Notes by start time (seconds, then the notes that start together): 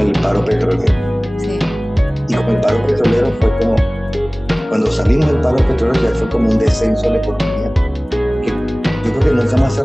Already playing: E3 F#3 A#3 C#4 E4 F#4 A#4
0.14 A#1 F#2 E3 A#3 C#4, snare, closed hi-hat
0.35 snare, closed hi-hat
0.50 A#1 E3 A#3 C#4, closed hi-hat
0.71 closed hi-hat
0.87 G#1 G#2 F#3 B3 D#4 G#4 B4, kick, closed hi-hat
1.23 F#3 B3 D#4 G#4, closed hi-hat
1.44 closed hi-hat
1.60 G#2 F#3 B3 D#4 B4, snare, closed hi-hat
1.95 C#2 F#3 B3 D#4 C#5, kick, closed hi-hat
2.16 closed hi-hat
2.32 B1 G#2 F#3 B3 D#4 G#4 D#5, closed hi-hat
2.68 G#1 F#3 B3 D#4 G#4 B4, closed hi-hat
2.89 closed hi-hat
3.04 G#1 G#2 F#3 B3 D#4 B4, snare, closed hi-hat
3.25 snare, closed hi-hat
3.40 F#1 E3 F#3 A#3 C#4 E4 A#4 C#5, kick, closed hi-hat
3.61 closed hi-hat
3.77 F#2 E3 A#3 C#4 C#5, kick, closed hi-hat
4.13 E3 A#3 C#4 G#4, closed hi-hat
4.33 closed hi-hat
4.49 F#2 E3 A#3 C#4 A#4, snare, closed hi-hat
4.85 A#1 E3 A#3 C#4, closed hi-hat
5.05 kick, closed hi-hat
5.21 D#2 F#2 F#3 A#3 C#4 E4 A#4, closed hi-hat
5.57 C#2 E3 F#3 A#3 C#4 E4 A#4, kick, closed hi-hat
5.78 closed hi-hat
5.93 A#1 F#2 E3 A#3 C#4 A#4, snare, closed hi-hat
6.15 snare, closed hi-hat
6.30 A#1 E3 A#3 C#4 C#5, closed hi-hat
6.51 closed hi-hat
6.66 G#1 G#2 F#3 B3 D#4 G#4 D#5, kick, closed hi-hat
7.03 F#3 B3 D#4 D#5, closed hi-hat
7.23 closed hi-hat
7.39 G#2 F#3 B3 D#4 C#5, snare, closed hi-hat
7.75 C#2 F#3 B3 D#4 B4, kick, closed hi-hat
7.96 closed hi-hat
8.11 B1 G#2 F#3 B3 D#4 G#4, closed hi-hat
8.47 G#1 F#3 B3 D#4 G#4, closed hi-hat
8.68 closed hi-hat
8.83 G#1 G#2 F#3 B3 D#4 B4, snare, closed hi-hat
9.05 snare, closed hi-hat
9.20 G#1 F#3 B3 D#4 G#4 A#4, kick, closed hi-hat
9.41 closed hi-hat
9.56 G#2 F#3 B3 D#4 G#4, kick, closed hi-hat
9.77 closed hi-hat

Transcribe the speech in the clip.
el paro petrolero. Sí. Y con el paro petrolero fue como, cuando salimos del paro petrolero ya fue como un descenso de la economía que yo creo que nunca más se